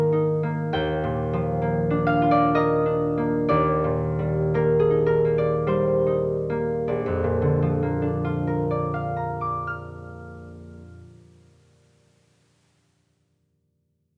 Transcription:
0, 0, Header, 1, 2, 480
1, 0, Start_track
1, 0, Tempo, 884956
1, 401, Time_signature, 3, 2, 24, 8
1, 877, Tempo, 933126
1, 1357, Tempo, 1000000
1, 2317, Tempo, 1119403
1, 2797, Tempo, 1224490
1, 3277, Tempo, 1138520
1, 6345, End_track
2, 0, Start_track
2, 0, Title_t, "Harp"
2, 0, Program_c, 0, 46
2, 0, Note_on_c, 0, 44, 61
2, 0, Note_on_c, 0, 51, 46
2, 0, Note_on_c, 0, 56, 50
2, 0, Note_on_c, 0, 58, 55
2, 0, Note_on_c, 0, 63, 55
2, 0, Note_on_c, 0, 70, 61
2, 0, Note_on_c, 0, 80, 81
2, 0, Note_on_c, 0, 82, 92
2, 0, Note_on_c, 0, 84, 89
2, 61, Note_off_c, 0, 63, 0
2, 68, Note_on_c, 0, 63, 48
2, 228, Note_off_c, 0, 58, 0
2, 234, Note_on_c, 0, 58, 55
2, 395, Note_on_c, 0, 39, 64
2, 397, Note_on_c, 0, 79, 87
2, 417, Note_off_c, 0, 44, 0
2, 418, Note_off_c, 0, 80, 0
2, 419, Note_off_c, 0, 84, 0
2, 421, Note_off_c, 0, 51, 0
2, 421, Note_off_c, 0, 56, 0
2, 563, Note_on_c, 0, 46, 51
2, 599, Note_off_c, 0, 82, 0
2, 723, Note_on_c, 0, 53, 52
2, 871, Note_off_c, 0, 58, 0
2, 877, Note_on_c, 0, 58, 54
2, 1025, Note_on_c, 0, 62, 51
2, 1108, Note_on_c, 0, 77, 87
2, 1186, Note_on_c, 0, 65, 56
2, 1235, Note_on_c, 0, 74, 77
2, 1348, Note_off_c, 0, 70, 0
2, 1355, Note_on_c, 0, 70, 57
2, 1357, Note_on_c, 0, 75, 85
2, 1440, Note_off_c, 0, 74, 0
2, 1499, Note_off_c, 0, 62, 0
2, 1505, Note_on_c, 0, 62, 48
2, 1652, Note_off_c, 0, 58, 0
2, 1657, Note_on_c, 0, 58, 51
2, 1804, Note_off_c, 0, 39, 0
2, 1806, Note_on_c, 0, 74, 78
2, 1810, Note_on_c, 0, 39, 63
2, 1843, Note_off_c, 0, 65, 0
2, 1844, Note_off_c, 0, 77, 0
2, 1846, Note_off_c, 0, 46, 0
2, 1848, Note_off_c, 0, 53, 0
2, 1977, Note_on_c, 0, 46, 48
2, 2065, Note_off_c, 0, 63, 0
2, 2144, Note_on_c, 0, 55, 46
2, 2308, Note_off_c, 0, 58, 0
2, 2310, Note_off_c, 0, 70, 0
2, 2313, Note_on_c, 0, 58, 49
2, 2316, Note_on_c, 0, 70, 73
2, 2352, Note_off_c, 0, 79, 0
2, 2422, Note_on_c, 0, 68, 61
2, 2468, Note_on_c, 0, 63, 46
2, 2532, Note_off_c, 0, 70, 0
2, 2537, Note_on_c, 0, 70, 69
2, 2611, Note_off_c, 0, 58, 0
2, 2616, Note_on_c, 0, 58, 46
2, 2631, Note_off_c, 0, 68, 0
2, 2668, Note_off_c, 0, 74, 0
2, 2673, Note_on_c, 0, 74, 69
2, 2753, Note_off_c, 0, 70, 0
2, 2791, Note_off_c, 0, 55, 0
2, 2796, Note_on_c, 0, 55, 46
2, 2799, Note_on_c, 0, 72, 69
2, 2880, Note_off_c, 0, 74, 0
2, 2948, Note_off_c, 0, 63, 0
2, 2952, Note_on_c, 0, 63, 39
2, 3103, Note_off_c, 0, 75, 0
2, 3117, Note_off_c, 0, 58, 0
2, 3122, Note_on_c, 0, 58, 44
2, 3223, Note_off_c, 0, 62, 0
2, 3270, Note_on_c, 0, 34, 48
2, 3272, Note_on_c, 0, 74, 49
2, 3290, Note_off_c, 0, 39, 0
2, 3293, Note_off_c, 0, 46, 0
2, 3295, Note_off_c, 0, 63, 0
2, 3296, Note_off_c, 0, 55, 0
2, 3297, Note_off_c, 0, 72, 0
2, 3347, Note_on_c, 0, 41, 47
2, 3423, Note_on_c, 0, 46, 49
2, 3498, Note_on_c, 0, 50, 50
2, 3585, Note_on_c, 0, 53, 44
2, 3665, Note_off_c, 0, 58, 0
2, 3670, Note_on_c, 0, 58, 44
2, 3751, Note_on_c, 0, 62, 45
2, 3847, Note_on_c, 0, 65, 46
2, 3943, Note_on_c, 0, 70, 40
2, 4040, Note_off_c, 0, 74, 0
2, 4041, Note_on_c, 0, 74, 43
2, 4139, Note_on_c, 0, 77, 45
2, 4235, Note_on_c, 0, 82, 39
2, 4338, Note_on_c, 0, 86, 38
2, 4448, Note_on_c, 0, 89, 35
2, 4914, Note_off_c, 0, 34, 0
2, 4991, Note_off_c, 0, 41, 0
2, 5029, Note_off_c, 0, 58, 0
2, 5067, Note_off_c, 0, 46, 0
2, 5111, Note_off_c, 0, 62, 0
2, 5142, Note_off_c, 0, 50, 0
2, 5197, Note_off_c, 0, 53, 0
2, 5206, Note_off_c, 0, 65, 0
2, 5302, Note_off_c, 0, 70, 0
2, 5325, Note_off_c, 0, 86, 0
2, 5326, Note_off_c, 0, 82, 0
2, 5327, Note_off_c, 0, 89, 0
2, 5329, Note_off_c, 0, 77, 0
2, 5330, Note_off_c, 0, 74, 0
2, 6345, End_track
0, 0, End_of_file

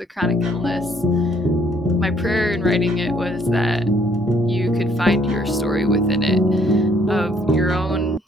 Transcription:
0, 0, Header, 1, 2, 480
1, 0, Start_track
1, 0, Key_signature, -5, "minor"
1, 0, Tempo, 808625
1, 130, Time_signature, 6, 3, 24, 8
1, 4852, End_track
2, 0, Start_track
2, 0, Title_t, "Felt piano"
2, 0, Program_c, 0, 0
2, 131, Note_on_c, 0, 34, 33
2, 238, Control_c, 0, 64, 127
2, 377, Note_on_c, 0, 61, 26
2, 613, Note_on_c, 0, 41, 26
2, 765, Note_off_c, 0, 61, 0
2, 858, Note_on_c, 0, 39, 21
2, 1000, Note_off_c, 0, 41, 0
2, 1098, Note_off_c, 0, 39, 0
2, 1099, Note_on_c, 0, 41, 28
2, 1333, Note_on_c, 0, 58, 24
2, 1482, Note_off_c, 0, 41, 0
2, 1554, Note_off_c, 0, 34, 0
2, 1573, Note_on_c, 0, 34, 38
2, 1575, Note_off_c, 0, 58, 0
2, 1588, Control_c, 0, 64, 0
2, 1692, Control_c, 0, 64, 127
2, 1823, Note_on_c, 0, 61, 27
2, 2056, Note_on_c, 0, 46, 31
2, 2202, Note_off_c, 0, 61, 0
2, 2293, Note_on_c, 0, 44, 26
2, 2438, Note_off_c, 0, 46, 0
2, 2533, Note_off_c, 0, 44, 0
2, 2537, Note_on_c, 0, 46, 32
2, 2772, Note_on_c, 0, 58, 33
2, 2917, Note_off_c, 0, 46, 0
2, 2985, Note_off_c, 0, 34, 0
2, 3006, Note_on_c, 0, 37, 47
2, 3011, Note_off_c, 0, 58, 0
2, 3021, Control_c, 0, 64, 0
2, 3120, Control_c, 0, 64, 127
2, 3251, Note_on_c, 0, 63, 33
2, 3489, Note_on_c, 0, 44, 41
2, 3629, Note_off_c, 0, 63, 0
2, 3728, Note_on_c, 0, 42, 31
2, 3867, Note_off_c, 0, 44, 0
2, 3961, Note_on_c, 0, 44, 37
2, 3963, Note_off_c, 0, 42, 0
2, 4198, Note_on_c, 0, 56, 38
2, 4346, Note_off_c, 0, 44, 0
2, 4416, Note_off_c, 0, 37, 0
2, 4441, Note_off_c, 0, 56, 0
2, 4442, Note_on_c, 0, 39, 45
2, 4453, Control_c, 0, 64, 0
2, 4551, Control_c, 0, 64, 127
2, 4685, Note_on_c, 0, 63, 32
2, 4852, Note_off_c, 0, 39, 0
2, 4852, Note_off_c, 0, 63, 0
2, 4852, End_track
0, 0, End_of_file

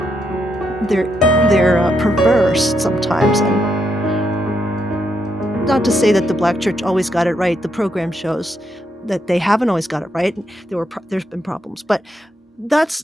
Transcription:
0, 0, Header, 1, 2, 480
1, 0, Start_track
1, 0, Key_signature, -6, "minor"
1, 0, Tempo, 622407
1, 941, Tempo, 649351
1, 942, Time_signature, 6, 3, 24, 8
1, 1901, Tempo, 715990
1, 2381, Tempo, 791557
1, 2861, Tempo, 878477
1, 3341, Tempo, 975610
1, 5741, Tempo, 991736
1, 7266, End_track
2, 0, Start_track
2, 0, Title_t, "Upright piano"
2, 0, Program_c, 0, 0
2, 0, Control_c, 0, 64, 127
2, 0, Note_on_c, 0, 37, 69
2, 0, Note_on_c, 0, 54, 51
2, 0, Note_on_c, 0, 68, 82
2, 5, Note_on_c, 0, 66, 56
2, 135, Note_off_c, 0, 54, 0
2, 233, Note_on_c, 0, 54, 54
2, 377, Note_off_c, 0, 66, 0
2, 469, Note_on_c, 0, 66, 60
2, 609, Note_off_c, 0, 54, 0
2, 693, Note_on_c, 0, 54, 56
2, 699, Note_off_c, 0, 68, 0
2, 849, Note_off_c, 0, 66, 0
2, 913, Note_off_c, 0, 37, 0
2, 931, Note_on_c, 0, 27, 73
2, 937, Note_on_c, 0, 75, 122
2, 938, Note_off_c, 0, 54, 0
2, 946, Note_on_c, 0, 39, 75
2, 957, Control_c, 0, 64, 0
2, 1061, Control_c, 0, 64, 127
2, 1176, Note_on_c, 0, 54, 59
2, 1422, Note_on_c, 0, 63, 61
2, 1557, Note_off_c, 0, 54, 0
2, 1647, Note_on_c, 0, 73, 114
2, 1651, Note_off_c, 0, 75, 0
2, 1656, Note_on_c, 0, 54, 62
2, 1806, Note_off_c, 0, 63, 0
2, 1923, Note_on_c, 0, 63, 62
2, 2043, Note_off_c, 0, 54, 0
2, 2133, Note_on_c, 0, 54, 63
2, 2293, Note_off_c, 0, 63, 0
2, 2351, Note_off_c, 0, 27, 0
2, 2357, Note_off_c, 0, 39, 0
2, 2363, Note_on_c, 0, 68, 103
2, 2364, Note_on_c, 0, 32, 73
2, 2370, Note_on_c, 0, 44, 75
2, 2379, Note_off_c, 0, 73, 0
2, 2380, Note_off_c, 0, 54, 0
2, 2396, Control_c, 0, 64, 0
2, 2501, Control_c, 0, 64, 127
2, 2623, Note_on_c, 0, 56, 58
2, 2867, Note_on_c, 0, 63, 60
2, 3004, Note_off_c, 0, 56, 0
2, 3099, Note_on_c, 0, 56, 52
2, 3243, Note_off_c, 0, 63, 0
2, 3341, Note_on_c, 0, 63, 54
2, 3485, Note_off_c, 0, 56, 0
2, 3576, Note_off_c, 0, 68, 0
2, 3584, Note_on_c, 0, 56, 48
2, 3654, Note_on_c, 0, 39, 60
2, 3688, Note_on_c, 0, 46, 52
2, 3725, Note_on_c, 0, 54, 53
2, 3732, Note_off_c, 0, 63, 0
2, 3762, Note_on_c, 0, 58, 53
2, 3801, Note_on_c, 0, 61, 54
2, 3803, Note_off_c, 0, 32, 0
2, 3806, Note_off_c, 0, 44, 0
2, 3831, Note_off_c, 0, 56, 0
2, 3834, Note_on_c, 0, 63, 66
2, 3843, Control_c, 0, 64, 0
2, 3963, Control_c, 0, 64, 127
2, 5921, Note_off_c, 0, 39, 0
2, 5955, Note_off_c, 0, 46, 0
2, 5991, Note_off_c, 0, 54, 0
2, 6027, Note_off_c, 0, 58, 0
2, 6066, Note_off_c, 0, 61, 0
2, 6098, Note_off_c, 0, 63, 0
2, 7266, End_track
0, 0, End_of_file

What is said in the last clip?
They're they're uh, perverse sometimes and mm-hmm. not to say that the black church always got it right. The program shows that they haven't always got it right. There were pro- there's been problems. But that's